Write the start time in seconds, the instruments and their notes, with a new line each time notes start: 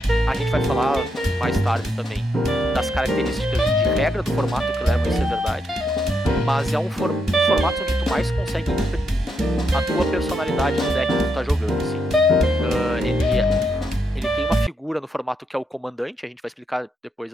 0.04 upright bass A1, hi-hat pedal, ride
0.09 soprano saxophone A#4
0.34 upright bass A#1, snare, ride
0.40 soprano saxophone A4
0.53 grand piano D3 G3 C4 F4 A#4, kick
0.64 upright bass D2, hi-hat pedal, ride
0.69 soprano saxophone G4
0.82 ride
0.94 upright bass D#2, soprano saxophone A4, ride
1.05 snare
1.14 soprano saxophone A#4, snare
1.24 upright bass F2, hi-hat pedal, ride
1.43 grand piano D3 G3 C4 F4 A#4, ride
1.54 upright bass G2, ride
1.65 snare
1.75 snare
1.85 upright bass A2, hi-hat pedal, ride
2.04 snare
2.15 upright bass A#2, ride
2.34 grand piano D3 G3 C4 F4 A#4
2.44 upright bass D#2, soprano saxophone D5, hi-hat pedal, ride
2.64 kick
2.74 upright bass D2, soprano saxophone C5, ride
2.95 muted upright bass stroke, kick
3.05 upright bass C2, grand piano D#3 A3 D4 G4 C5, soprano saxophone A#4, hi-hat pedal, ride
3.25 snare
3.36 upright bass A#1, soprano saxophone C5, ride
3.55 soprano saxophone D#5, kick, crash
3.66 upright bass G#1, hi-hat pedal
3.84 grand piano D#3 A3 D4 G4 C5, muted upright bass stroke, kick, ride
3.95 upright bass A1, ride
4.26 upright bass A#1, grand piano D3 G3 C4 F4 A#4, hi-hat pedal, ride
4.37 snare
4.47 snare
4.56 upright bass C2, ride
4.60 soprano saxophone D5
4.74 ride
4.84 upright bass D#2, soprano saxophone D#5, hi-hat pedal, ride
4.93 soprano saxophone D5
5.04 grand piano F3 A#3 D#4 A4 D5, soprano saxophone C5, kick, ride
5.13 soprano saxophone F#5, ride
5.18 upright bass D2, soprano saxophone G5
5.35 muted upright bass stroke
5.46 upright bass F2, hi-hat pedal, ride
5.65 ride
5.69 soprano saxophone F5
5.76 upright bass D#2, ride
5.81 soprano saxophone D#5
5.87 snare
5.96 snare
6.06 upright bass G2, soprano saxophone D5, hi-hat pedal, ride
6.25 grand piano D3 G3 C4 F4 A#4, kick, crash
6.29 soprano saxophone A#4
6.36 upright bass A#2
6.48 snare
6.58 snare
6.66 upright bass A2, hi-hat pedal, ride
6.96 upright bass G2, grand piano D#3 A3 D4 G4 C5, ride
7.27 upright bass F2, hi-hat pedal, ride
7.33 soprano saxophone D5
7.48 grand piano D#3 A3 D4 G4 C5
7.57 upright bass D#2, soprano saxophone C5, ride
7.76 muted upright bass stroke
7.88 upright bass C2, hi-hat pedal, ride
8.06 snare, ride
8.10 soprano saxophone A#4
8.17 upright bass A#1
8.37 kick
8.48 upright bass A1, hi-hat pedal, ride
8.57 upright bass G1
8.66 upright bass F1, grand piano D3 G3 C4 F4 A#4, kick, ride
8.78 upright bass G1, snare, ride
8.97 kick
9.08 upright bass F1, hi-hat pedal, ride
9.27 snare, ride
9.38 upright bass C2, grand piano F3 A#3 D#4 A4 D5, ride
9.58 snare
9.68 upright bass D2, hi-hat pedal, ride
9.72 soprano saxophone C5
9.87 grand piano D#3 A3 D4 G4 C5, muted upright bass stroke, ride
9.99 upright bass D#2, soprano saxophone A#4, snare
10.18 kick
10.29 upright bass F2, soprano saxophone A4, hi-hat pedal, ride
10.47 grand piano D3 G3 C4 F4 A#4, muted upright bass stroke, ride
10.58 upright bass D#2, snare, ride
10.63 soprano saxophone A#4
10.78 soprano saxophone D5, snare, ride
10.89 upright bass D2, hi-hat pedal
11.09 grand piano D3 G3 C4 F4 A#4, snare
11.19 upright bass C2, ride
11.49 upright bass D#2, hi-hat pedal, ride
11.68 grand piano D3 G3 C4 F4 A#4, ride
11.80 upright bass G2, ride
12.10 upright bass F2, soprano saxophone D#5, hi-hat pedal, ride
12.29 grand piano D3 G3 C4 F4 A#4
12.41 upright bass D#2, soprano saxophone C5, ride
12.59 grand piano D#3 A3 D4 G4 C5
12.71 upright bass C2, hi-hat pedal, ride
12.75 soprano saxophone A#4
13.00 upright bass A#1, grand piano D#3 A3 D4 G4 C5, soprano saxophone C5, ride
13.20 soprano saxophone D#5, kick, crash
13.31 upright bass G1, hi-hat pedal
13.50 snare
13.61 upright bass F1, ride
13.81 snare
13.91 upright bass G1, hi-hat pedal, ride
14.22 upright bass C2, soprano saxophone D5, ride
14.51 upright bass A1, hi-hat pedal, ride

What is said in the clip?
A gente vai falar mais tarde também das características de regra do formato que levam isso a ser verdade. Mas é um, for- um dos formatos onde tu mais consegue imprimir a tua personalidade no deck que tu tá jogando, assim. Ah, ele, ele tem uma figura no formato que é o comandante, a gente vai explicar depois